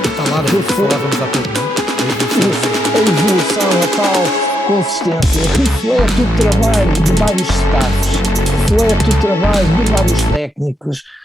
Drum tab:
CC |----------------|----------------|----------------|x---------------|
HH |x-x-x-x-x-x-x-o-|x-x-x-x-x-x-x-o-|x-x-x-xx--------|x-xxx---x--xx-o-|
SH |----------------|--------------x-|-x-x------------|-x-----------x--|
SD |o-o-o-o-o-o-o-o-|oooooooooooooooo|oooooooo--------|--------o-------|
T1 |----------------|----------------|--------------o-|----------------|
T2 |----------------|----------------|---------------o|----------------|
BD |o--o--o------o--|o--o--o---------|o--o--o---------|o---------------|

CC |----------------|----------------|
HH |x-xxx---x--xx-o-|x-xxx---x--xx-o-|
SH |-x--------x--x--|-x-----------x--|
SD |--------o-------|--------o-------|
T1 |----------------|----------------|
T2 |----------------|----------------|
BD |----------------|o---------------|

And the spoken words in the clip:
A tal árvore Refle... que falávamos há pouco, não é? Da evolução, Isso, a árvore. Da... A evolução, a tal consistência, reflete o trabalho de vários staffs, reflete o trabalho de vários técnicos,